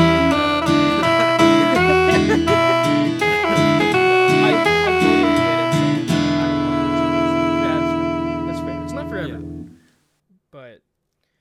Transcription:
0.00 0.28 E2 medium
0.00 0.16 E3 medium
0.00 0.16 G3 medium
0.00 0.17 C#4 medium
0.00 0.15 E4 medium
0.00 0.34 E4 loud
0.17 0.31 C#4 soft
0.17 0.30 E4 medium
0.31 1.00 E2 medium
0.31 0.61 D4 loud
0.62 0.68 E4 medium
0.66 0.88 D3 medium
0.66 0.88 G#3 medium
0.66 0.89 B3 medium
0.66 1.02 D4 medium
0.66 0.88 E4 medium
0.90 1.04 B3 medium
0.90 1.03 E4 medium
1.03 1.73 B2 medium
1.03 1.36 E4 loud
1.39 1.60 D3 medium
1.39 1.61 G#3 medium
1.39 1.61 B3 loud
1.39 1.73 E4 loud
1.39 1.61 E4 loud
1.62 1.76 B3 soft
1.62 1.75 E4 medium
1.75 2.45 E2 medium
1.75 2.20 F#4 loud
2.11 2.33 D3 medium
2.11 2.33 G#3 medium
2.11 2.33 B3 medium
2.11 2.33 E4 medium
2.34 2.48 B3 medium
2.34 2.47 E4 medium
2.47 3.17 B2 medium
2.47 3.02 E4 loud
2.83 3.05 D3 medium
2.83 3.05 G#3 medium
2.83 3.06 B3 medium
2.83 3.04 E4 medium
3.05 3.19 B3 soft
3.05 3.19 E4 medium
3.19 3.89 E2 medium
3.19 3.46 G#4 loud
3.44 3.79 E4 medium
3.55 3.77 D3 medium
3.55 3.78 G#3 medium
3.55 3.78 B3 medium
3.55 3.77 E4 medium
3.79 3.93 B3 soft
3.79 3.92 E4 medium
3.79 3.92 G#4 loud
3.92 4.61 B2 medium
3.92 4.54 F#4 loud
4.28 4.50 D3 medium
4.28 4.50 G#3 medium
4.28 4.50 B3 medium
4.28 4.49 E4 medium
4.51 4.65 B3 soft
4.51 4.64 E4 medium
4.51 4.65 E4 loud
4.64 5.34 E2 medium
4.64 4.89 G#4 loud
4.87 5.25 F#4 loud
5.00 5.35 D3 medium
5.00 5.35 G#3 medium
5.00 5.35 B3 loud
5.00 5.36 E4 medium
5.23 5.95 E4 loud
5.36 6.06 B2 medium
5.72 5.94 D3 medium
5.72 5.94 G#3 medium
5.72 5.94 B3 medium
5.72 5.94 E4 medium
5.95 6.09 B3 soft
5.95 6.08 E4 medium
6.08 9.58 E2 medium
6.08 9.58 B2 medium
6.08 9.59 D3 medium
6.08 9.60 G#3 medium
6.08 9.60 B3 medium
6.08 9.24 E4 medium
6.08 9.60 E4 medium

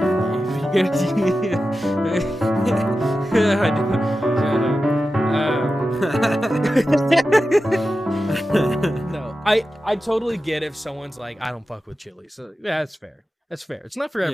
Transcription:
0.01 0.16 F#2 medium
0.01 0.60 F#4 medium
0.01 0.60 D5 medium
0.18 0.32 A2 medium
0.32 0.47 B2 medium
0.48 0.62 C#3 medium
0.63 0.82 D3 medium
0.63 0.77 D4 medium
0.63 1.21 F#5 medium
0.77 0.92 C#4 medium
0.92 1.11 C#3 medium
0.92 1.07 D4 medium
1.07 1.22 E4 medium
1.22 1.41 B2 medium
1.22 1.41 F#4 medium
1.22 1.81 D5 medium
1.52 1.71 A2 medium
1.52 1.71 C#4 medium
1.83 2.01 G2 medium
1.83 1.97 D4 medium
1.83 2.41 B4 medium
1.97 2.12 E4 medium
2.11 2.30 B2 medium
2.11 2.30 D4 medium
2.41 2.56 A2 medium
2.41 3.00 E4 medium
2.41 2.60 C#5 medium
2.56 2.71 G2 medium
2.71 2.86 A2 medium
2.71 2.90 D5 medium
2.86 3.01 B2 medium
3.01 3.20 C#3 medium
3.01 3.20 F#4 medium
3.01 3.60 E5 medium
3.31 3.51 G2 medium
3.31 3.50 E4 medium
3.62 3.77 A2 medium
3.62 3.81 D4 medium
3.62 4.21 F#5 medium
3.77 3.92 B2 medium
3.92 4.11 A2 medium
3.92 4.11 C#4 medium
4.22 4.37 B2 medium
4.22 4.41 D4 medium
4.22 5.44 D5 medium
4.37 4.52 A2 medium
4.52 4.68 B2 loud
4.52 4.72 E4 medium
4.67 4.83 C#3 medium
4.83 5.03 D3 loud
4.83 5.03 D4 medium
5.14 5.35 A2 loud
5.14 5.30 F#4 medium
5.30 5.47 E4 medium
5.47 5.63 B2 medium
5.47 6.13 D4 medium
5.47 6.13 B4 medium
5.62 5.80 C#3 medium
5.80 6.01 B2 medium
6.14 6.36 A2 medium
6.14 6.36 C#4 medium
6.14 7.60 A4 medium
6.50 6.73 D3 medium
6.50 6.73 B3 medium
6.87 7.11 C#3 medium
6.87 7.11 C#4 medium
7.25 7.50 B2 medium
7.25 7.49 D4 medium
7.64 7.90 A2 medium
7.64 7.85 E4 medium
7.64 8.47 C#5 medium
7.85 8.05 F#4 medium
8.06 8.33 G2 medium
8.06 8.27 E4 medium
8.28 8.49 D4 medium
8.50 11.47 D2 medium
8.50 11.50 F#3 medium
8.50 11.50 A3 medium
8.50 11.47 F#4 medium
8.50 11.47 D5 medium

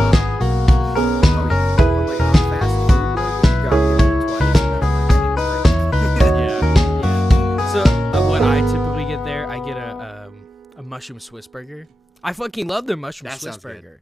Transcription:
0.00 0.34 G#1 medium
0.00 0.93 B3 medium
0.00 0.13 C#4 medium
0.00 0.93 G#4 medium
0.00 0.13 A#4 medium
0.00 0.93 A#4 medium
0.13 0.40 B3 medium
0.13 0.41 G#4 medium
0.13 kick loud
0.13 snare loud
0.13 closed hi-hat medium
0.41 1.20 B1 medium
0.41 0.68 A#3 medium
0.41 0.67 F#4 medium
0.41 open hi-hat medium
0.68 0.96 A#3 medium
0.68 0.96 F#4 medium
0.68 kick loud
0.68 closed hi-hat medium
0.96 1.79 B3 medium
0.96 1.24 C#4 medium
0.96 1.78 G#4 soft
0.96 1.22 A#4 medium
0.96 1.79 A#4 medium
0.96 open hi-hat medium
1.23 1.47 D#2 medium
1.23 1.51 D#4 medium
1.23 1.50 B4 medium
1.23 kick loud
1.23 snare loud
1.23 closed hi-hat medium
1.50 1.74 F#1 medium
1.50 1.79 C#4 medium
1.50 1.77 A#4 medium
1.50 open hi-hat medium
1.78 2.02 E1 loud
1.78 2.18 E4 medium
1.78 3.68 E4 medium
1.78 3.68 G#4 medium
1.78 2.17 B4 medium
1.78 3.68 B4 medium
1.78 kick loud
1.78 closed hi-hat medium
2.07 open hi-hat medium
2.20 2.55 E1 loud
2.20 2.34 C#4 medium
2.20 2.34 A#4 medium
2.34 2.61 B3 medium
2.34 2.62 G#4 medium
2.34 kick loud
2.34 snare loud
2.34 closed hi-hat medium
2.61 3.40 G#1 medium
2.61 2.90 A#3 medium
2.61 2.88 F#4 medium
2.61 open hi-hat medium
2.89 3.16 B3 medium
2.89 3.17 F#4 medium
2.89 kick loud
2.89 closed hi-hat medium
3.17 3.44 B3 medium
3.17 3.44 G#4 medium
3.17 open hi-hat medium
3.43 3.68 B1 medium
3.43 3.72 E4 medium
3.43 3.71 B4 medium
3.43 kick loud
3.43 snare medium
3.43 closed hi-hat medium
3.71 4.19 C#2 loud
3.71 3.99 C#4 medium
3.71 5.89 E4 medium
3.71 5.89 G#4 medium
3.71 3.99 G#4 medium
3.71 5.89 C#5 medium
3.71 open hi-hat medium
3.99 4.39 E4 medium
3.99 4.38 C#5 medium
3.99 kick loud
3.99 closed hi-hat medium
4.28 open hi-hat medium
4.40 4.76 C#2 medium
4.40 4.55 D#4 medium
4.40 4.54 B4 medium
4.55 4.83 C#4 medium
4.55 4.81 A#4 medium
4.55 kick medium
4.55 snare loud
4.55 closed hi-hat medium
4.82 5.61 C#2 medium
4.82 5.10 B3 medium
4.82 5.08 G#4 medium
4.82 open hi-hat medium
5.09 5.38 C#4 medium
5.09 5.37 G#4 medium
5.09 kick loud
5.09 closed hi-hat medium
5.37 5.65 D#4 medium
5.37 5.64 B4 medium
5.37 open hi-hat medium
5.65 5.89 E2 medium
5.65 5.93 E4 medium
5.65 5.92 C#5 medium
5.65 kick loud
5.65 snare medium
5.65 closed hi-hat medium
5.92 6.16 C#2 medium
5.92 6.21 D#4 medium
5.92 6.20 B4 medium
5.92 open hi-hat medium
6.20 6.44 D#2 medium
6.20 8.10 D#4 medium
6.20 8.10 F#4 medium
6.20 6.60 F#4 medium
6.20 6.59 C#5 medium
6.20 8.10 C#5 medium
6.20 kick loud
6.20 closed hi-hat medium
6.48 open hi-hat medium
6.62 6.97 D#2 medium
6.62 6.75 C#4 medium
6.62 6.76 A#4 medium
6.76 7.04 C#4 medium
6.76 7.03 G#4 medium
6.76 kick loud
6.76 snare loud
6.76 closed hi-hat medium
7.03 7.82 F#2 medium
7.03 7.31 A#3 medium
7.03 7.30 F#4 medium
7.03 open hi-hat medium
7.30 7.59 A#3 medium
7.30 7.58 F#4 medium
7.30 kick loud
7.30 closed hi-hat medium
7.58 7.87 B3 medium
7.58 7.86 G#4 medium
7.58 open hi-hat medium
7.85 8.09 A#2 medium
7.85 8.14 C#4 medium
7.85 8.14 A#4 medium
7.85 kick loud
7.85 snare loud
7.85 closed hi-hat medium
8.13 8.37 F#1 medium
8.13 8.41 A#3 medium
8.13 8.41 D#4 soft
8.13 8.40 F#4 medium
8.13 8.41 F#4 soft
8.13 8.41 C#5 medium
8.13 open hi-hat medium
8.39 11.84 G#1 medium
8.39 11.81 B3 medium
8.39 10.02 B3 medium
8.39 11.83 G#4 medium
8.43 11.85 A#4 medium

